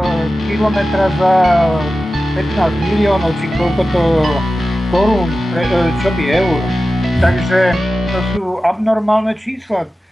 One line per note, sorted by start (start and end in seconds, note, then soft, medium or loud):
0.03 0.38 D2 medium
0.03 1.17 D2 medium
0.03 0.39 A2 medium
0.03 0.39 D3 medium
0.03 0.73 A5 medium
0.03 0.40 A6 medium
0.39 0.74 D2 medium
0.39 0.74 A2 medium
0.39 0.75 D3 medium
0.39 1.10 G#6 medium
0.74 1.08 D2 medium
0.74 1.09 A2 medium
0.74 1.10 D3 medium
0.74 1.44 G#5 medium
1.09 1.43 D2 medium
1.09 1.44 A2 medium
1.09 1.44 D3 medium
1.09 1.45 F#6 medium
1.44 1.78 D2 medium
1.44 2.01 D2 medium
1.44 1.79 A2 medium
1.44 1.80 D3 medium
1.44 3.20 A3 medium
1.44 2.13 F#5 medium
1.44 2.15 D6 medium
1.79 2.13 D2 medium
1.79 2.14 A2 medium
1.79 2.15 D3 medium
1.79 3.89 F#4 medium
2.14 2.48 D2 medium
2.14 3.27 D2 medium
2.14 2.49 A2 medium
2.14 2.49 D3 medium
2.14 2.82 A5 medium
2.14 2.50 A6 medium
2.49 2.83 D2 medium
2.49 2.84 A2 medium
2.49 2.84 D3 medium
2.49 3.20 G#6 medium
2.82 3.18 D2 medium
2.82 3.18 A2 medium
2.82 3.19 D3 medium
2.82 3.49 G#5 medium
3.19 3.52 D2 medium
3.19 3.53 A2 medium
3.19 3.54 D3 medium
3.19 3.55 F#6 medium
3.52 4.24 C2 medium
3.52 3.87 D2 medium
3.52 3.88 A2 medium
3.52 3.89 D3 medium
3.52 4.25 A3 medium
3.52 4.02 F#5 medium
3.52 4.25 D6 medium
3.88 4.22 D2 medium
3.88 4.22 A2 medium
3.88 4.23 D3 medium
3.88 5.65 F#4 medium
4.02 4.19 E5 medium
4.23 5.36 B1 medium
4.23 4.58 B2 medium
4.23 4.59 F#3 medium
4.23 4.59 B3 medium
4.23 4.95 B5 loud
4.23 4.59 A6 medium
4.58 4.93 B2 medium
4.58 4.94 F#3 medium
4.58 4.94 B3 medium
4.58 5.29 G#6 medium
4.93 5.28 B2 medium
4.93 5.29 F#3 loud
4.93 5.29 B3 loud
4.93 5.63 A5 medium
5.28 5.62 B2 medium
5.28 5.64 F#3 medium
5.28 5.64 B3 medium
5.28 7.38 D4 medium
5.28 5.64 F#6 medium
5.63 6.20 B1 medium
5.63 5.98 B2 medium
5.63 5.99 F#3 medium
5.63 5.99 B3 medium
5.63 7.73 F#4 medium
5.63 6.29 G#5 medium
5.63 6.34 D6 medium
5.99 6.33 B2 medium
5.99 6.34 F#3 medium
5.99 6.34 B3 medium
5.99 7.74 B4 medium
6.33 7.45 B1 medium
6.33 6.67 B2 medium
6.33 6.69 F#3 medium
6.33 6.69 B3 medium
6.33 7.04 F#5 medium
6.33 6.69 A6 medium
6.68 7.02 B2 medium
6.68 7.03 F#3 medium
6.68 7.02 B3 medium
6.68 7.38 G#6 medium
7.03 7.36 B2 medium
7.03 7.37 F#3 medium
7.03 7.37 B3 medium
7.03 7.70 E5 medium
7.37 7.71 B2 medium
7.37 7.73 F#3 medium
7.37 7.72 B3 medium
7.37 8.38 D4 medium
7.37 7.73 F#6 medium
7.72 8.38 B1 medium
7.72 8.06 B2 medium
7.72 8.08 F#3 medium
7.72 8.07 B3 medium
7.72 8.38 F#4 medium
7.72 8.38 D5 medium
7.72 8.38 D6 medium
8.07 8.38 B2 medium
8.07 8.38 F#3 medium
8.07 8.38 B3 medium
8.07 8.38 B4 medium